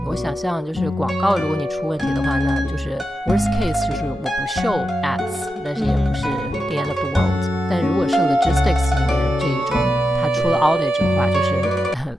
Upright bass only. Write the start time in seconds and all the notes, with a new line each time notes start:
Already playing: B1
0.75 F#2
2.00 C#2
3.27 G#1
4.56 F#2
5.84 C#2
6.18 A2
6.50 G#2
6.86 F#2
7.15 F#2
8.45 C#2
9.74 B1
11.01 F#2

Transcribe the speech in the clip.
我想象就是广告，如果你出问题的话，那就是 worst case，就是我不 show ads，但是也不是 the end of the world。嗯、但如果是 logistics 里面这一种，它出了 outage 的话，就是